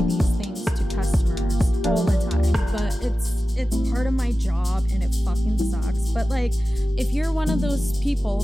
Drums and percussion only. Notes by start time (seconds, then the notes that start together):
0.10 shaker
0.20 kick, shaker
0.33 shaker
0.43 closed hi-hat
0.56 shaker
0.67 kick, cross-stick, shaker
0.79 shaker
0.90 closed hi-hat
1.03 shaker
1.14 kick, shaker
1.26 shaker
1.37 closed hi-hat
1.50 shaker
1.61 kick, shaker
1.74 shaker
1.84 closed hi-hat
1.96 shaker
2.08 kick, shaker
2.21 shaker
2.31 closed hi-hat
2.44 shaker
2.54 kick, cross-stick, shaker
2.67 shaker
2.78 closed hi-hat
2.90 shaker
3.01 shaker
3.25 shaker
3.37 shaker
3.48 shaker
3.71 shaker
3.84 shaker
3.95 shaker
4.19 shaker
4.31 shaker
4.42 shaker
4.65 shaker
4.78 shaker
4.89 shaker
5.01 shaker
5.12 shaker
5.25 shaker
5.35 shaker
5.58 shaker
5.71 shaker
5.82 shaker
5.95 shaker
6.05 shaker
6.19 shaker
6.30 shaker
6.52 shaker
6.65 shaker
6.76 shaker
7.00 shaker
7.12 shaker
7.23 shaker
7.47 shaker
7.59 shaker
7.69 shaker
7.94 shaker
8.06 shaker
8.16 shaker